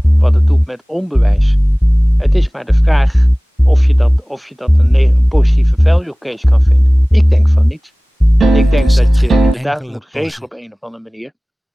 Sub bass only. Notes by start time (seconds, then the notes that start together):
0.04 D2
1.15 A1
1.37 G1
1.81 A1
2.25 G1
2.69 A1
3.14 B1
3.59 C2
4.68 D2
4.90 B1
5.34 A1
5.78 D2
6.44 C2
6.66 C2
7.11 D2
8.20 A1
8.42 G1
8.86 A1
9.31 G1